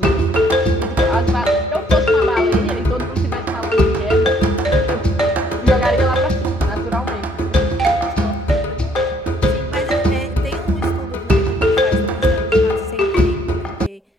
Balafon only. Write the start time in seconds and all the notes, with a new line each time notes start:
0.05 G4
0.36 A4
0.52 C5
0.99 C5
1.46 D5
1.91 C5
2.08 A4
2.22 G4
2.37 F4
3.72 A4
3.78 G4
4.10 A4
4.26 C5
4.65 D5
4.72 C5
5.19 D5
5.68 C5
5.85 D5
6.00 C5
6.16 C5
7.54 C5
7.80 G5
7.85 F5
8.50 D5
8.96 C5
9.43 C5
9.76 C5
9.91 D5
11.30 G4
11.62 A4
11.78 C5
12.23 C5
12.52 A4
12.99 G4
13.14 F4